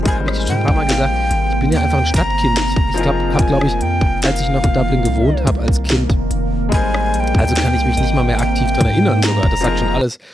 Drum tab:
HH |x-x-x-x-x-x-x-x-|x-x-x-x-x-x-x-x-|x-x-x-x-x-x-x-x-|
SD |-r--o-------o---|-r--o-------o---|-r--o-------o---|
BD |o--o------o--o--|o--o--o---oo-o--|o--o------o--o--|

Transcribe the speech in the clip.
habe ich jetzt schon ein paar Mal gesagt, ich bin ja einfach ein Stadtkind. Ich, ich glaube, habe, glaube ich, als ich noch in Dublin gewohnt habe als Kind, also kann ich mich nicht mal mehr aktiv daran erinnern sogar. Das sagt schon alles.